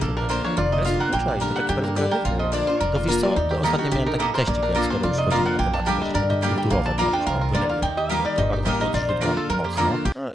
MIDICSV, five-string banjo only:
0, 0, Header, 1, 2, 480
1, 0, Start_track
1, 0, Key_signature, -2, "major"
1, 0, Tempo, 278810
1, 33, Time_signature, 4, 2, 24, 8
1, 17428, End_track
2, 0, Start_track
2, 0, Title_t, "Five-string banjo"
2, 0, Program_c, 0, 105
2, 0, Note_on_c, 0, 70, 51
2, 28, Note_on_c, 0, 58, 75
2, 287, Note_on_c, 0, 62, 58
2, 503, Note_off_c, 0, 70, 0
2, 510, Note_on_c, 0, 70, 62
2, 760, Note_off_c, 0, 62, 0
2, 767, Note_on_c, 0, 62, 53
2, 992, Note_on_c, 0, 65, 64
2, 1238, Note_off_c, 0, 58, 0
2, 1245, Note_on_c, 0, 58, 60
2, 1448, Note_off_c, 0, 65, 0
2, 1468, Note_on_c, 0, 65, 56
2, 1718, Note_off_c, 0, 70, 0
2, 1725, Note_on_c, 0, 70, 52
2, 1947, Note_off_c, 0, 58, 0
2, 1949, Note_off_c, 0, 65, 0
2, 1954, Note_on_c, 0, 58, 74
2, 2198, Note_off_c, 0, 62, 0
2, 2205, Note_on_c, 0, 62, 59
2, 2425, Note_off_c, 0, 70, 0
2, 2432, Note_on_c, 0, 70, 62
2, 2662, Note_off_c, 0, 62, 0
2, 2683, Note_on_c, 0, 62, 58
2, 2908, Note_on_c, 0, 67, 62
2, 3155, Note_off_c, 0, 58, 0
2, 3162, Note_on_c, 0, 58, 56
2, 3343, Note_off_c, 0, 62, 0
2, 3366, Note_off_c, 0, 67, 0
2, 3387, Note_on_c, 0, 67, 60
2, 3638, Note_off_c, 0, 70, 0
2, 3645, Note_on_c, 0, 70, 51
2, 3866, Note_off_c, 0, 67, 0
2, 3872, Note_on_c, 0, 65, 59
2, 4122, Note_on_c, 0, 53, 59
2, 4345, Note_on_c, 0, 62, 59
2, 4553, Note_off_c, 0, 65, 0
2, 4598, Note_on_c, 0, 65, 56
2, 4782, Note_off_c, 0, 53, 0
2, 4820, Note_off_c, 0, 70, 0
2, 4827, Note_on_c, 0, 70, 59
2, 5030, Note_off_c, 0, 62, 0
2, 5075, Note_off_c, 0, 58, 0
2, 5082, Note_on_c, 0, 58, 54
2, 5260, Note_off_c, 0, 65, 0
2, 5304, Note_off_c, 0, 70, 0
2, 5311, Note_on_c, 0, 70, 56
2, 5563, Note_on_c, 0, 65, 52
2, 5787, Note_off_c, 0, 65, 0
2, 5789, Note_on_c, 0, 63, 66
2, 6038, Note_on_c, 0, 67, 59
2, 6260, Note_off_c, 0, 70, 0
2, 6267, Note_on_c, 0, 70, 57
2, 6471, Note_off_c, 0, 63, 0
2, 6522, Note_on_c, 0, 63, 56
2, 6699, Note_off_c, 0, 67, 0
2, 6752, Note_on_c, 0, 67, 63
2, 6981, Note_off_c, 0, 63, 0
2, 7002, Note_on_c, 0, 63, 60
2, 7219, Note_off_c, 0, 58, 0
2, 7225, Note_on_c, 0, 58, 70
2, 7432, Note_off_c, 0, 67, 0
2, 7467, Note_off_c, 0, 70, 0
2, 7474, Note_on_c, 0, 70, 56
2, 7661, Note_off_c, 0, 63, 0
2, 7696, Note_off_c, 0, 58, 0
2, 7703, Note_on_c, 0, 58, 78
2, 7962, Note_on_c, 0, 62, 60
2, 8179, Note_off_c, 0, 70, 0
2, 8186, Note_on_c, 0, 70, 57
2, 8436, Note_off_c, 0, 62, 0
2, 8443, Note_on_c, 0, 62, 60
2, 8669, Note_on_c, 0, 65, 69
2, 8913, Note_off_c, 0, 58, 0
2, 8920, Note_on_c, 0, 58, 59
2, 9129, Note_off_c, 0, 65, 0
2, 9150, Note_on_c, 0, 65, 62
2, 9392, Note_off_c, 0, 70, 0
2, 9399, Note_on_c, 0, 70, 50
2, 9615, Note_off_c, 0, 58, 0
2, 9622, Note_on_c, 0, 58, 82
2, 9628, Note_off_c, 0, 65, 0
2, 9871, Note_off_c, 0, 62, 0
2, 9878, Note_on_c, 0, 62, 65
2, 10095, Note_off_c, 0, 70, 0
2, 10102, Note_on_c, 0, 70, 59
2, 10338, Note_off_c, 0, 62, 0
2, 10358, Note_on_c, 0, 62, 59
2, 10577, Note_off_c, 0, 70, 0
2, 10584, Note_on_c, 0, 70, 64
2, 10845, Note_on_c, 0, 67, 57
2, 11020, Note_off_c, 0, 62, 0
2, 11060, Note_off_c, 0, 58, 0
2, 11067, Note_on_c, 0, 58, 70
2, 11300, Note_off_c, 0, 67, 0
2, 11320, Note_on_c, 0, 67, 57
2, 11540, Note_off_c, 0, 58, 0
2, 11546, Note_off_c, 0, 67, 0
2, 11547, Note_on_c, 0, 58, 76
2, 11806, Note_on_c, 0, 62, 61
2, 12028, Note_off_c, 0, 70, 0
2, 12035, Note_on_c, 0, 70, 60
2, 12265, Note_off_c, 0, 62, 0
2, 12285, Note_on_c, 0, 62, 57
2, 12502, Note_off_c, 0, 70, 0
2, 12509, Note_on_c, 0, 70, 64
2, 12764, Note_on_c, 0, 65, 56
2, 12944, Note_off_c, 0, 62, 0
2, 12986, Note_off_c, 0, 58, 0
2, 12993, Note_on_c, 0, 58, 70
2, 13225, Note_off_c, 0, 65, 0
2, 13245, Note_on_c, 0, 65, 52
2, 13468, Note_on_c, 0, 63, 62
2, 13469, Note_off_c, 0, 65, 0
2, 13727, Note_on_c, 0, 67, 61
2, 13944, Note_off_c, 0, 70, 0
2, 13951, Note_on_c, 0, 70, 59
2, 14152, Note_off_c, 0, 63, 0
2, 14200, Note_on_c, 0, 63, 58
2, 14385, Note_off_c, 0, 67, 0
2, 14427, Note_on_c, 0, 67, 64
2, 14663, Note_off_c, 0, 63, 0
2, 14683, Note_on_c, 0, 63, 58
2, 14899, Note_off_c, 0, 58, 0
2, 14906, Note_on_c, 0, 58, 71
2, 15112, Note_off_c, 0, 67, 0
2, 15158, Note_off_c, 0, 70, 0
2, 15165, Note_on_c, 0, 70, 55
2, 15344, Note_off_c, 0, 63, 0
2, 15391, Note_on_c, 0, 65, 68
2, 15873, Note_on_c, 0, 62, 56
2, 16074, Note_off_c, 0, 65, 0
2, 16130, Note_on_c, 0, 65, 58
2, 16347, Note_off_c, 0, 70, 0
2, 16354, Note_on_c, 0, 70, 64
2, 16602, Note_off_c, 0, 58, 0
2, 16609, Note_on_c, 0, 58, 56
2, 16788, Note_off_c, 0, 65, 0
2, 16822, Note_off_c, 0, 70, 0
2, 16829, Note_on_c, 0, 70, 60
2, 17083, Note_on_c, 0, 65, 55
2, 17301, Note_off_c, 0, 65, 0
2, 17308, Note_on_c, 0, 67, 65
2, 17428, Note_off_c, 0, 58, 0
2, 17428, Note_off_c, 0, 62, 0
2, 17428, Note_off_c, 0, 67, 0
2, 17428, Note_off_c, 0, 70, 0
2, 17428, End_track
0, 0, End_of_file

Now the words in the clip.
to tak... Eh. Ale jest obyczaj, to taki bardzo kreatywny. To wiesz co, ostatnio miałem taki teścik, jak skoro już wchodzimy na tematy troszeczkę popkulturowe, bo Aha. żeśmy odpłynęli od, od, od, od źródła mocno. No,